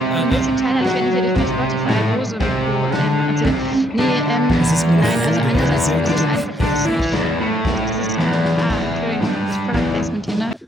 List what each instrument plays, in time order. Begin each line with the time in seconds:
Already playing: distorted electric guitar C3 C4
0.30 distorted electric guitar C3 C4, kick, snare, crash
0.81 distorted electric guitar F#3 F#4, crash
0.86 snare
1.35 distorted electric guitar C3 C4, kick, snare, crash
1.86 distorted electric guitar A2 A3, snare, crash
2.14 muted distorted electric guitar stroke
2.40 distorted electric guitar C3 C4, kick, snare, crash
2.92 distorted electric guitar D3 D4, snare, crash
3.44 distorted electric guitar C3 C4, kick, snare, crash
3.72 muted distorted electric guitar stroke
3.98 distorted electric guitar D3 D4, snare, crash
4.49 distorted electric guitar E2 E3, kick, snare, crash
5.01 distorted electric guitar A#2 A#3, snare, crash
5.53 distorted electric guitar E2 E3, kick, snare, crash
6.05 distorted electric guitar D3 D4, snare, crash
6.34 muted distorted electric guitar stroke
6.60 distorted electric guitar D3 D4, kick, snare, crash
6.85 distorted electric guitar E3 E4
6.99 kick
7.12 distorted electric guitar E2 E3, snare, crash
7.40 distorted electric guitar A2 A3
7.65 kick, snare, crash
8.18 distorted electric guitar E2 E3, snare
8.32 snare
8.45 snare
8.57 snare
8.70 distorted electric guitar E2 E3, kick, snare, crash
9.21 distorted electric guitar G2 G3, snare, open hi-hat
9.73 distorted electric guitar E2 E3, kick, snare, open hi-hat
10.27 snare, open hi-hat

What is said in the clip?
Äh, ein äh, bisschen scheinheilig, wenn ich hier durch mein Spotify Bose Mikro ähm, erzähle. Nee, ähm, es ist immer noch nein, Rode, also einerseits eine sehr gute ist es einfach, ist es nicht es ist ein, ah, Entschuldigung, das Product Placement hier, ne?